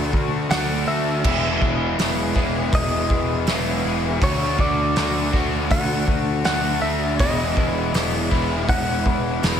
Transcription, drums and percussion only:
0.13 kick medium
0.51 snare loud
0.51 open hi-hat medium
1.24 kick loud
1.24 crash loud
1.62 kick medium
1.99 snare loud
1.99 open hi-hat medium
2.36 kick medium
2.73 kick loud
2.73 open hi-hat medium
3.10 kick medium
3.47 snare loud
3.47 open hi-hat medium
4.22 kick loud
4.22 open hi-hat medium
4.59 kick medium
4.96 snare loud
4.96 open hi-hat medium
5.33 kick medium
5.71 kick loud
5.71 open hi-hat medium
6.08 kick medium
6.45 snare loud
6.45 open hi-hat medium
7.19 kick loud
7.19 open hi-hat medium
7.57 kick medium
7.94 snare loud
7.94 open hi-hat medium
8.31 kick medium
8.69 kick loud
8.69 open hi-hat medium
9.06 kick medium
9.43 snare loud
9.43 open hi-hat medium

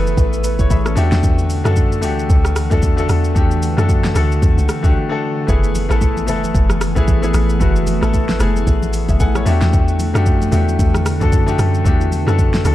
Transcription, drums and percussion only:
0.07 shaker medium
0.17 kick loud
0.17 shaker medium
0.33 shaker medium
0.44 open hi-hat medium
0.44 shaker loud
0.59 kick loud
0.59 shaker medium
0.70 kick loud
0.70 shaker medium
0.86 cross-stick loud
0.86 shaker medium
0.97 open hi-hat medium
0.97 shaker medium
1.12 snare medium
1.12 shaker medium
1.23 kick loud
1.23 shaker medium
1.39 shaker medium
1.50 open hi-hat medium
1.50 shaker medium
1.65 cross-stick medium
1.65 shaker medium
1.76 kick loud
1.76 shaker medium
1.92 shaker medium
2.03 open hi-hat medium
2.03 shaker loud
2.19 shaker medium
2.30 kick loud
2.30 shaker medium
2.45 cross-stick loud
2.45 shaker medium
2.56 cross-stick loud
2.56 open hi-hat medium
2.56 shaker loud
2.71 kick medium
2.71 shaker medium
2.82 kick loud
2.82 shaker medium
2.98 shaker medium
3.09 cross-stick medium
3.09 open hi-hat medium
3.09 shaker medium
3.24 shaker medium
3.36 kick loud
3.36 shaker medium
3.51 shaker medium
3.62 open hi-hat medium
3.62 shaker medium
3.78 cross-stick medium
3.78 shaker medium
3.89 kick loud
3.89 shaker medium
4.04 snare medium
4.04 shaker medium
4.15 cross-stick medium
4.15 open hi-hat medium
4.15 shaker loud
4.32 shaker medium
4.42 kick loud
4.42 shaker medium
4.58 shaker medium
4.69 cross-stick loud
4.69 open hi-hat medium
4.69 shaker loud
4.84 kick loud
4.84 shaker medium
5.48 kick loud
5.48 low conga medium
5.48 shaker medium
5.64 shaker medium
5.75 open hi-hat medium
5.75 high conga medium
5.75 shaker medium
5.91 cross-stick medium
5.91 shaker medium
6.01 kick loud
6.01 low conga medium
6.01 shaker medium
6.17 high conga medium
6.17 shaker medium
6.28 open hi-hat medium
6.28 low conga medium
6.28 shaker loud
6.43 high conga medium
6.43 shaker medium
6.54 kick loud
6.54 low conga medium
6.54 shaker medium
6.70 cross-stick loud
6.70 high conga medium
6.70 shaker medium
6.81 cross-stick loud
6.81 open hi-hat medium
6.81 shaker loud
6.96 kick medium
6.96 high conga medium
6.96 shaker medium
7.08 kick loud
7.08 shaker medium
7.23 high conga medium
7.23 shaker medium
7.34 cross-stick loud
7.34 open hi-hat medium
7.34 high conga medium
7.34 shaker medium
7.49 shaker medium
7.61 kick loud
7.61 low conga medium
7.61 shaker medium
7.76 shaker medium
7.87 open hi-hat medium
7.87 high conga medium
7.87 shaker medium
8.03 cross-stick medium
8.03 shaker medium
8.14 kick loud
8.14 low conga medium
8.14 shaker medium
8.29 snare medium
8.29 high conga medium
8.29 shaker medium
8.40 cross-stick loud
8.40 open hi-hat medium
8.40 low conga medium
8.40 shaker loud
8.56 high conga medium
8.56 shaker medium
8.67 kick loud
8.67 low conga medium
8.67 shaker medium
8.82 high conga medium
8.82 shaker medium
8.93 open hi-hat medium
8.93 shaker loud
9.09 kick medium
9.09 high conga medium
9.09 shaker medium
9.20 kick loud
9.20 shaker medium
9.35 cross-stick loud
9.35 high conga medium
9.35 shaker medium
9.46 open hi-hat medium
9.46 high conga medium
9.46 shaker medium
9.62 snare medium
9.62 shaker medium
9.73 kick loud
9.73 low conga medium
9.73 shaker medium
9.88 shaker medium
9.99 open hi-hat medium
9.99 high conga medium
9.99 shaker medium
10.15 cross-stick loud
10.15 shaker medium
10.26 kick loud
10.26 low conga medium
10.26 shaker medium
10.42 high conga medium
10.42 shaker medium
10.52 open hi-hat medium
10.52 low conga medium
10.52 shaker loud
10.68 high conga medium
10.68 shaker medium
10.79 kick loud
10.79 low conga medium
10.79 shaker medium
10.94 cross-stick loud
10.94 high conga medium
10.94 shaker medium
11.06 cross-stick loud
11.06 open hi-hat medium
11.06 shaker loud
11.21 kick loud
11.21 high conga medium
11.21 shaker medium
11.32 kick loud
11.32 shaker medium
11.48 high conga medium
11.48 shaker medium
11.59 cross-stick medium
11.59 open hi-hat medium
11.59 high conga medium
11.59 shaker loud
11.74 shaker medium
11.86 kick loud
11.86 low conga medium
11.86 shaker medium
12.01 shaker medium
12.12 open hi-hat medium
12.12 high conga medium
12.12 shaker medium
12.28 cross-stick medium
12.28 shaker medium
12.39 kick loud
12.39 low conga medium
12.39 shaker medium
12.54 snare medium
12.54 high conga medium
12.54 shaker medium
12.65 cross-stick medium
12.65 open hi-hat medium
12.65 low conga medium
12.65 shaker loud

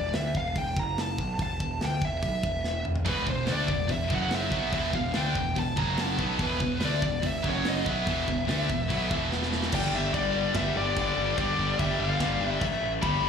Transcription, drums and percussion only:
0.14 snare loud
0.14 open hi-hat soft
0.35 kick medium
0.56 kick medium
0.56 open hi-hat soft
0.77 kick loud
0.98 snare medium
0.98 open hi-hat soft
1.18 kick medium
1.39 kick medium
1.39 open hi-hat soft
1.60 kick medium
1.81 snare loud
1.81 open hi-hat soft
2.02 kick medium
2.23 kick medium
2.23 open hi-hat soft
2.43 kick loud
2.64 snare medium
2.85 mid tom medium
2.96 floor tom medium
3.06 kick medium
3.06 open hi-hat soft
3.27 kick medium
3.47 snare loud
3.47 open hi-hat soft
3.68 kick medium
3.89 kick medium
3.89 open hi-hat soft
4.10 kick loud
4.31 snare loud
4.31 open hi-hat soft
4.52 kick medium
4.73 kick medium
4.73 open hi-hat soft
4.93 kick medium
5.14 snare loud
5.14 open hi-hat soft
5.35 kick medium
5.56 kick medium
5.56 open hi-hat soft
5.77 kick loud
5.98 snare loud
5.98 open hi-hat soft
6.19 kick medium
6.39 kick medium
6.39 open hi-hat soft
6.60 kick medium
6.80 snare loud
6.80 open hi-hat soft
7.02 kick medium
7.23 kick medium
7.23 open hi-hat soft
7.44 kick loud
7.65 snare loud
7.65 open hi-hat soft
7.86 kick loud
8.07 kick medium
8.07 open hi-hat soft
8.28 kick medium
8.49 snare loud
8.49 open hi-hat soft
8.70 kick medium
8.90 kick medium
8.90 open hi-hat soft
9.11 kick loud
9.32 snare medium
9.43 snare medium
9.53 snare medium
9.62 snare medium
9.72 kick loud
9.72 crash loud
9.72 crash medium
10.14 kick medium
10.14 crash medium
10.54 kick loud
10.54 snare loud
10.54 crash medium
10.96 kick medium
10.96 crash medium
11.38 kick loud
11.38 crash medium
11.79 kick medium
11.79 crash medium
12.20 kick loud
12.20 snare loud
12.20 crash medium
12.61 kick medium
12.61 crash medium
13.03 kick loud
13.03 crash medium

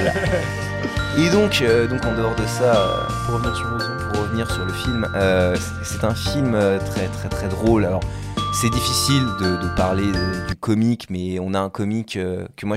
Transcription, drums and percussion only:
0.26 kick loud
0.26 snare soft
0.26 hi-hat pedal medium
0.26 open hi-hat medium
0.62 hi-hat pedal medium
0.62 open hi-hat medium
0.97 kick loud
0.97 hi-hat pedal medium
0.97 open hi-hat medium
1.32 snare loud
1.32 hi-hat pedal medium
1.32 open hi-hat loud
1.68 hi-hat pedal medium
1.68 open hi-hat medium
2.02 kick medium
2.02 hi-hat pedal medium
2.02 open hi-hat medium
2.38 kick medium
2.38 hi-hat pedal medium
2.38 open hi-hat medium
2.73 snare loud
2.73 hi-hat pedal medium
2.73 open hi-hat loud
3.09 snare soft
3.09 hi-hat pedal medium
3.09 open hi-hat medium
3.44 kick medium
3.44 closed hi-hat medium
3.63 closed hi-hat soft
3.79 closed hi-hat medium
3.98 closed hi-hat soft
4.14 snare loud
4.14 closed hi-hat medium
4.34 closed hi-hat soft
4.49 kick medium
4.49 closed hi-hat medium
4.69 closed hi-hat medium
4.84 kick medium
4.84 closed hi-hat medium
5.05 closed hi-hat soft
5.21 closed hi-hat medium
5.40 closed hi-hat soft
5.55 snare loud
5.55 closed hi-hat loud
5.91 snare soft
5.91 closed hi-hat medium
6.10 closed hi-hat soft
6.25 kick medium
6.25 closed hi-hat medium
6.45 closed hi-hat soft
6.61 closed hi-hat medium
6.80 closed hi-hat soft
6.96 snare loud
6.96 closed hi-hat loud
7.16 closed hi-hat soft
7.31 kick medium
7.31 closed hi-hat medium
7.50 closed hi-hat medium
7.66 kick medium
7.66 closed hi-hat medium
8.02 kick medium
8.02 closed hi-hat medium
8.22 closed hi-hat medium
8.37 snare medium
8.37 closed hi-hat medium
8.72 kick medium
8.72 snare soft
8.72 closed hi-hat medium
8.92 closed hi-hat soft
9.08 closed hi-hat medium
9.27 closed hi-hat soft
9.43 closed hi-hat medium
9.63 closed hi-hat soft
9.78 snare loud
9.78 closed hi-hat loud
9.98 closed hi-hat soft
10.14 kick medium
10.14 closed hi-hat medium
10.33 closed hi-hat medium
10.49 kick medium
10.49 closed hi-hat medium

